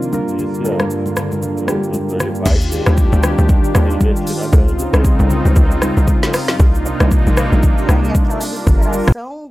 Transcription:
0.00 0.11 C3 medium
0.00 0.15 F3 medium
0.00 2.42 A#3 medium
0.00 0.15 C4 medium
0.00 0.13 D4 medium
0.00 0.15 D#4 medium
0.00 2.42 F4 medium
0.00 0.14 A#4 loud
0.00 0.11 D5 medium
0.00 shaker medium
0.12 2.43 G2 medium
0.12 2.43 D3 medium
0.12 0.56 G3 medium
0.12 0.56 D4 medium
0.12 0.56 F4 medium
0.12 0.57 A#4 loud
0.12 low conga medium
0.12 shaker medium
0.28 shaker soft
0.39 low conga medium
0.39 shaker medium
0.54 shaker soft
0.64 1.48 G3 medium
0.64 1.48 D4 medium
0.64 1.49 F4 medium
0.64 0.73 A4 medium
0.64 shaker medium
0.72 1.52 A#4 loud
0.80 cross-stick medium
0.80 high conga medium
0.80 shaker soft
0.90 shaker medium
1.06 high conga medium
1.06 shaker soft
1.16 cross-stick medium
1.16 low conga medium
1.16 shaker medium
1.32 high conga medium
1.32 shaker soft
1.42 low conga medium
1.42 shaker medium
1.57 shaker soft
1.67 2.31 G3 medium
1.67 2.32 D4 medium
1.67 2.32 F4 medium
1.67 2.33 G4 medium
1.67 cross-stick medium
1.67 high conga medium
1.67 shaker medium
1.83 shaker soft
1.94 high conga medium
1.94 shaker medium
2.09 shaker medium
2.20 cross-stick medium
2.20 low conga medium
2.20 shaker medium
2.35 shaker soft
2.45 2.81 D#2 loud
2.45 4.51 D#3 medium
2.45 4.50 D4 medium
2.45 8.37 F4 medium
2.45 4.51 G4 loud
2.45 kick loud
2.45 crash loud
2.45 low conga medium
2.45 shaker medium
2.61 shaker medium
2.72 shaker loud
2.86 3.09 D#2 loud
2.86 cross-stick loud
2.86 high conga medium
2.86 shaker medium
2.97 kick loud
2.97 shaker medium
3.12 3.35 D2 loud
3.12 high conga medium
3.12 shaker medium
3.23 cross-stick loud
3.23 low conga medium
3.23 shaker loud
3.38 3.61 D2 medium
3.38 high conga medium
3.38 shaker medium
3.49 kick loud
3.49 low conga medium
3.49 shaker medium
3.64 shaker medium
3.75 3.97 D#2 loud
3.75 cross-stick medium
3.75 high conga medium
3.75 shaker loud
3.90 shaker soft
4.01 kick medium
4.01 high conga medium
4.01 shaker medium
4.16 shaker medium
4.27 open hi-hat medium
4.27 shaker loud
4.42 shaker soft
4.52 4.88 C#2 loud
4.52 6.57 C#3 medium
4.52 6.57 C4 medium
4.52 6.57 D#4 medium
4.52 kick loud
4.52 low conga medium
4.52 shaker medium
4.68 shaker medium
4.79 shaker medium
4.93 5.16 C2 medium
4.93 cross-stick loud
4.93 high conga medium
4.93 shaker medium
5.04 kick loud
5.04 shaker medium
5.19 5.42 C2 medium
5.19 high conga medium
5.19 shaker medium
5.30 low conga medium
5.30 shaker loud
5.45 5.55 C#2 medium
5.45 high conga medium
5.45 shaker medium
5.56 5.91 C#2 loud
5.56 kick loud
5.56 low conga medium
5.56 shaker medium
5.71 shaker medium
5.82 cross-stick medium
5.82 high conga medium
5.82 shaker loud
5.97 6.06 C2 medium
5.97 shaker soft
6.08 kick medium
6.08 high conga medium
6.08 shaker medium
6.23 snare medium
6.23 shaker medium
6.34 cross-stick loud
6.34 open hi-hat medium
6.34 shaker loud
6.48 snare medium
6.48 shaker soft
6.59 6.95 C2 loud
6.59 8.39 C3 medium
6.59 8.39 A#3 medium
6.59 9.12 D4 medium
6.59 8.39 D#4 medium
6.59 kick loud
6.59 low conga medium
6.59 shaker medium
6.75 shaker medium
6.86 shaker medium
7.00 7.23 C2 loud
7.00 cross-stick loud
7.00 high conga medium
7.00 shaker soft
7.11 kick loud
7.11 shaker medium
7.27 7.49 A#1 medium
7.27 high conga medium
7.27 shaker medium
7.37 cross-stick loud
7.37 low conga medium
7.37 shaker loud
7.52 7.74 A#1 medium
7.52 high conga medium
7.52 shaker medium
7.63 kick loud
7.63 low conga medium
7.63 shaker medium
7.78 shaker medium
7.89 8.11 C2 loud
7.89 cross-stick medium
7.89 high conga medium
7.89 shaker loud
8.04 shaker medium
8.15 kick medium
8.15 high conga medium
8.15 shaker medium
8.30 shaker medium
8.41 9.12 G3 medium
8.41 9.12 F4 medium
8.41 9.12 A#4 loud
8.41 open hi-hat medium
8.41 shaker loud
8.56 shaker soft
8.67 9.02 G1 loud
8.67 kick loud
8.67 low conga medium
8.67 shaker medium
8.82 shaker medium
8.93 shaker loud
9.07 9.12 F1 loud
9.07 cross-stick loud
9.07 mid tom loud
9.07 high conga medium
9.07 shaker medium

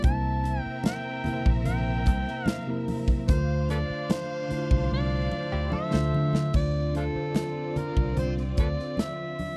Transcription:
0.02 0.58 C2 loud
0.02 1.10 C3 medium
0.02 1.11 A#3 medium
0.02 3.25 C4 medium
0.02 0.11 D4 medium
0.02 3.25 A#4 medium
0.02 1.12 C5 medium
0.02 3.25 E5 medium
0.02 0.60 A5 loud
0.02 kick loud
0.02 closed hi-hat medium
0.02 muted conga soft
0.10 1.15 E4 medium
0.44 closed hi-hat medium
0.44 muted conga soft
0.60 0.81 G5 loud
0.66 muted fingered electric bass stroke soft
0.84 1.49 G5 medium
0.84 snare loud
0.84 closed hi-hat loud
0.84 high conga medium
1.24 2.50 C3 medium
1.24 2.50 A#3 medium
1.24 2.51 E4 medium
1.24 1.33 A#4 medium
1.24 muted fingered electric bass stroke soft
1.24 closed hi-hat medium
1.24 low conga medium
1.33 2.55 C5 medium
1.46 1.64 A#1 medium
1.46 kick medium
1.65 2.07 A#1 medium
1.65 2.47 G5 medium
1.65 closed hi-hat medium
1.65 low conga medium
2.06 2.25 C2 medium
2.06 kick medium
2.06 closed hi-hat medium
2.06 muted conga soft
2.28 snare soft
2.46 2.84 F5 medium
2.46 snare loud
2.46 closed hi-hat medium
2.46 high conga medium
2.67 3.21 C3 medium
2.67 3.22 A#3 medium
2.67 3.22 E4 medium
2.67 3.23 A#4 medium
2.88 open hi-hat medium
2.88 high conga medium
3.07 kick medium
3.07 high conga medium
3.28 3.83 D2 loud
3.28 4.36 D3 medium
3.28 4.37 A3 medium
3.28 6.50 D4 medium
3.28 4.37 F4 medium
3.28 3.37 A#4 medium
3.28 6.50 C5 medium
3.28 3.67 C5 medium
3.28 6.50 F5 medium
3.28 kick loud
3.28 closed hi-hat medium
3.28 muted conga soft
3.38 4.41 C5 medium
3.69 3.79 A4 medium
3.69 3.78 B4 medium
3.69 4.13 D5 medium
3.69 closed hi-hat medium
3.69 muted conga soft
3.90 muted fingered electric bass stroke soft
4.10 4.92 C5 loud
4.10 snare loud
4.10 closed hi-hat loud
4.10 high conga medium
4.49 5.75 D3 medium
4.49 5.76 A3 medium
4.49 4.58 E4 medium
4.49 5.77 C5 medium
4.49 muted fingered electric bass stroke soft
4.49 closed hi-hat medium
4.58 5.80 F4 medium
4.71 4.89 C2 medium
4.71 kick medium
4.92 5.28 C2 medium
4.92 5.70 D5 loud
5.32 muted fingered electric bass stroke soft
5.32 muted conga soft
5.52 5.71 D2 medium
5.52 5.72 E4 soft
5.52 5.72 G4 medium
5.72 5.93 F4 medium
5.72 5.92 A4 medium
5.72 6.51 E5 loud
5.72 muted fingered electric bass stroke soft
5.72 high conga medium
5.91 6.11 D2 medium
5.91 6.46 D3 medium
5.91 6.47 A3 medium
5.91 6.47 F4 medium
5.91 6.51 A4 medium
5.91 6.51 C5 medium
5.91 6.48 C5 medium
5.91 snare medium
6.14 6.50 D3 loud
6.14 high conga medium
6.33 snare medium
6.33 high conga medium
6.53 7.08 D2 medium
6.53 6.89 D3 medium
6.53 9.57 D3 medium
6.53 9.57 C4 medium
6.53 6.90 D4 medium
6.53 9.57 F4 medium
6.53 6.91 F4 medium
6.53 6.91 C5 medium
6.53 9.57 D5 medium
6.53 6.93 D5 loud
6.53 kick loud
6.53 crash medium
6.53 muted conga soft
6.93 7.12 D3 medium
6.93 7.12 D4 medium
6.93 7.05 D4 medium
6.93 7.13 F4 medium
6.93 7.04 F4 medium
6.93 7.79 A4 medium
6.93 7.13 C5 medium
6.93 closed hi-hat medium
6.93 muted conga soft
7.13 8.57 D3 medium
7.13 8.58 D4 medium
7.13 8.59 F4 medium
7.13 8.59 C5 medium
7.13 muted fingered electric bass stroke soft
7.35 snare loud
7.35 closed hi-hat medium
7.35 high conga medium
7.76 8.18 A#4 medium
7.76 muted fingered electric bass stroke soft
7.76 closed hi-hat medium
7.76 low conga medium
7.97 8.15 C2 medium
7.97 kick medium
8.17 8.53 C2 medium
8.17 8.35 C5 medium
8.17 closed hi-hat medium
8.17 low conga medium
8.38 snare soft
8.57 8.76 D2 medium
8.57 8.68 A4 medium
8.57 8.67 B4 medium
8.57 9.02 D5 medium
8.57 kick medium
8.57 closed hi-hat medium
8.57 muted conga soft
8.79 snare soft
8.97 9.57 E5 medium
8.97 snare loud
8.97 closed hi-hat medium
8.97 high conga medium
9.39 open hi-hat medium
9.39 high conga medium

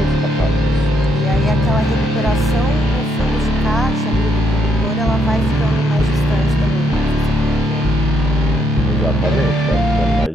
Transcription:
0.00 0.14 D1 medium
0.00 1.81 D2 medium
0.00 1.77 A2 medium
0.00 1.78 D3 loud
0.00 2.68 C5 medium
0.39 1.08 A1 medium
1.32 2.01 C2 loud
1.78 2.25 D2 medium
1.78 2.23 A2 medium
1.78 2.28 D3 medium
2.25 2.94 A#1 medium
2.25 3.18 D2 medium
2.25 3.16 A2 medium
2.25 3.21 D3 medium
3.19 3.87 D1 medium
3.19 5.53 D2 medium
3.19 5.49 A2 loud
3.19 5.50 D3 loud
4.12 4.80 A1 medium
5.06 5.74 C2 medium
5.51 5.97 D2 medium
5.51 5.95 A2 medium
5.51 6.00 D3 medium
5.97 6.67 A#1 medium
5.97 6.90 D2 medium
5.97 6.88 A2 medium
5.97 6.93 D3 medium
6.90 7.60 D1 loud
6.90 9.26 D2 medium
6.90 9.22 A2 medium
6.90 9.23 D3 loud
7.84 8.53 A1 medium
8.77 9.46 C2 medium
9.23 9.69 D2 medium
9.23 9.68 A2 medium
9.23 9.72 D3 medium
9.23 9.72 D5 medium
9.69 10.26 A#1 medium
9.69 10.26 D2 medium
9.69 10.26 A2 medium
9.69 10.26 D3 medium
9.69 10.20 F5 medium
10.21 10.26 G5 medium

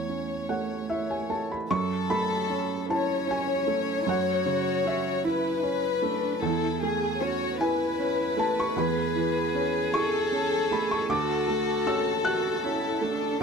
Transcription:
0.00 1.66 E2 soft
0.00 0.34 E3 soft
0.00 0.49 A3 soft
0.00 1.46 A3 medium
0.00 1.46 C#5 medium
0.09 0.73 C#4 soft
0.49 1.14 A3 soft
0.49 0.87 F#5 medium
0.89 1.54 E4 soft
0.89 1.08 E5 medium
1.11 1.29 G#5 medium
1.29 1.70 A3 soft
1.29 1.49 A5 medium
1.52 1.70 B5 medium
1.69 4.03 F#2 medium
1.69 2.85 A4 medium
1.69 2.07 C#6 medium
2.10 2.74 A3 medium
2.10 2.85 B5 medium
2.49 3.13 C#4 medium
2.89 4.08 C#4 medium
2.89 3.52 E4 medium
2.89 5.21 C#5 medium
2.89 3.27 A5 medium
3.27 3.91 C#4 medium
3.27 4.04 G#5 medium
3.67 4.30 A3 medium
4.06 6.38 F#2 medium
4.06 5.26 F#4 medium
4.06 4.82 F#5 medium
4.46 5.09 C#3 soft
4.85 5.48 C#4 medium
4.85 5.23 E5 medium
5.24 5.87 E4 medium
5.24 5.66 E4 medium
5.24 6.42 B4 medium
5.62 6.26 C#4 medium
5.62 6.03 C#4 medium
6.02 6.42 A3 soft
6.02 6.41 D4 medium
6.42 8.72 E2 medium
6.42 6.80 E4 medium
6.42 6.82 A4 medium
6.81 7.44 A3 soft
6.81 7.19 G#4 medium
6.81 7.22 G#4 medium
7.20 7.83 C#4 medium
7.20 7.60 F#4 medium
7.20 7.59 C#5 medium
7.58 8.75 E4 medium
7.58 8.22 E4 medium
7.58 9.89 B4 medium
7.58 8.34 G#5 medium
7.99 8.61 C#4 medium
8.37 8.99 A3 medium
8.37 8.56 A5 medium
8.60 8.76 C#6 medium
8.76 11.05 E2 medium
8.76 11.11 G#4 loud
8.76 9.90 B5 medium
9.15 9.78 E3 medium
9.54 10.17 C#4 medium
9.94 10.55 E4 medium
9.94 11.08 A4 medium
9.94 10.67 C#6 loud
10.32 10.94 C#4 medium
10.71 11.09 A3 medium
10.71 10.90 B5 medium
10.91 11.09 C#6 medium
11.09 13.36 D2 medium
11.09 12.25 F#4 loud
11.09 13.36 A4 medium
11.09 11.82 D6 loud
11.48 12.09 A3 medium
11.86 12.48 C#4 medium
11.86 12.22 E6 medium
12.25 12.66 F#4 medium
12.25 12.87 F#4 medium
12.25 13.36 F#6 loud
12.64 13.25 C#4 medium
12.64 13.05 E4 medium
13.01 13.43 A3 soft
13.01 13.41 D4 medium

